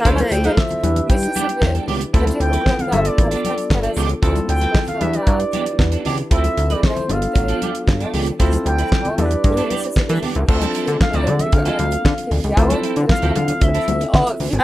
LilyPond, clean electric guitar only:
\new Staff \with { instrumentName = "Clean electric guitar" } { \time 4/4 \key d \dorian \tempo 4 = 115 <f c' e' a'>16 r8 <f c' e' b'>16 r4. <g b d' g'>16 r8 <g b d' a'>16 <g b d' g'>16 r16 | <f c' e' a'>16 r8 <f c' e' b'>16 r4 r16 <f b d' a'>16 <f b d' g'>16 r8 <f b d' a'>16 <f b d' g'>16 r16 | <f c' e' a'>16 r8 <f c' e' b'>16 r4. <e b d' g'>16 r8 <e b d' a'>16 <e b d' g'>16 r16 | <f c' e' a'>16 r8 <f c' e' b'>16 r4 r16 <f b d' a'>16 <f b d' g'>16 r8 <f b d' a'>16 <f b d' g'>16 r16 |
<f c' e' a'>16 r8 <f c' e' b'>16 r4 r16 <g b d' a'>16 <g b d' g'>16 r8 <g b d' a'>16 <g b d' g'>16 r16 | r16 <f c' e' a'>16 <f c' e' a'>16 r8 <f c' e' a'>16 r8. <f c' e' a'>16 r4. | r16 <f c' e' a'>16 <f c' e' a'>16 r8 <f c' e' a'>16 r8. <f c' e' a'>16 r4. | }